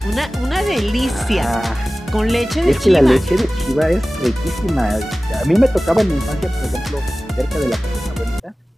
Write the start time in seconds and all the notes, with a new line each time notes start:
0.01 D3 F#3 A3 E4 A5, closed hi-hat
0.12 D2 D3 F#3 A3 E4, open hi-hat
0.23 D3 F#3 A3 E4, closed hi-hat
0.34 C#3 F3 G#3 F4 F5, kick, closed hi-hat
0.45 closed hi-hat
0.55 C#2 C#3 F3 G#3 F4 C#5, open hi-hat
0.67 closed hi-hat
0.77 C#3 F3 G#3 F4, kick, clap, closed hi-hat
0.88 B4, closed hi-hat
0.99 C#2 C#3 F3 G#3 F4, open hi-hat
1.10 B1, closed hi-hat
1.21 C#3 F3 G#3 F4 F5, kick, closed hi-hat
1.32 closed hi-hat
1.42 C#2 C#3 F3 G#3 F4, open hi-hat
1.53 F#5, closed hi-hat
1.64 kick, clap, closed hi-hat
1.75 C#3 F3 G#3 F4 G#5, closed hi-hat
1.86 C#2 C#3 F3 G#3 F4, open hi-hat
1.97 C#3 F3 G#3 F4, closed hi-hat
2.08 C#3 F#3 A3 E4 F#5, kick, closed hi-hat
2.19 closed hi-hat
2.29 F#2 C#3 F#3 A3 E4 E5, open hi-hat
2.40 closed hi-hat
2.51 C#3 F#3 A3 E4, kick, clap, closed hi-hat
2.62 C#5, closed hi-hat
2.73 F#2 C#3 F#3 A3 E4, open hi-hat
2.84 E2, closed hi-hat
2.95 C#3 F#3 A3 E4 B4, kick, closed hi-hat
3.06 open hi-hat
3.16 F#2 C#3 F#3 A3 E4, kick, open hi-hat
3.27 B4, closed hi-hat
3.38 kick, clap, closed hi-hat
3.49 C#3 F#3 A3 E4 B4, closed hi-hat
3.60 F#1 C#3 F#3 A3 E4, open hi-hat
3.70 C#3 F#3 A3 E4, closed hi-hat
3.81 D3 F#3 A3 E4 E5, kick, closed hi-hat
3.92 closed hi-hat
4.03 D2 D3 F#3 A3 E4 D5, open hi-hat
4.14 closed hi-hat
4.25 D3 F#3 A3 E4, kick, clap, closed hi-hat
4.36 B4, closed hi-hat
4.47 D2 D3 F#3 A3 E4, open hi-hat
4.58 A1, closed hi-hat
4.68 D3 F#3 A3 E4 E5, kick, closed hi-hat
4.80 closed hi-hat
4.90 D2 D3 F#3 A3 E4, open hi-hat
5.01 F#5, closed hi-hat
5.12 kick, clap, closed hi-hat
5.23 D3 F#3 A3 E4 A5, closed hi-hat
5.34 D2 D3 F#3 A3 E4, open hi-hat
5.45 D3 F#3 A3 E4, closed hi-hat
5.55 D3 F#3 A3 E4 F#5, kick, closed hi-hat
5.66 closed hi-hat
5.77 D2 D3 F#3 A3 E4 E5, open hi-hat
5.88 closed hi-hat
5.99 D3 F#3 A3 E4, kick, clap, closed hi-hat
6.10 C#5, closed hi-hat
6.21 D2 D3 F#3 A3 E4, open hi-hat
6.32 A1, closed hi-hat
6.42 D3 F#3 A3 E4 F#5, kick, closed hi-hat
6.53 open hi-hat
6.64 D2 D3 F#3 A3 E4, kick, open hi-hat
6.75 G#5, closed hi-hat
6.86 kick, clap, closed hi-hat
6.97 D3 F#3 A3 E4 A5, closed hi-hat
7.08 D2 D3 F#3 A3 E4, open hi-hat
7.19 D3 F#3 A3 E4, closed hi-hat
7.29 C#3 F3 G#3 F4 F5, kick, closed hi-hat
7.40 closed hi-hat
7.51 C#2 C#3 F3 G#3 F4 C#5, open hi-hat
7.62 closed hi-hat
7.73 C#3 F3 G#3 F4, kick, clap, closed hi-hat
7.84 B4, closed hi-hat
7.95 C#2 C#3 F3 G#3 F4, open hi-hat
8.05 B1, closed hi-hat
8.16 C#3 F3 G#3 F4 F5, kick, closed hi-hat
8.27 closed hi-hat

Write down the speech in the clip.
Una, una delicia. Ah, con leche de chiva. Es que la leche de chiva es riquísima. A mí me tocaba en la infancia, por ejemplo, cerca de la casa de mi abuelita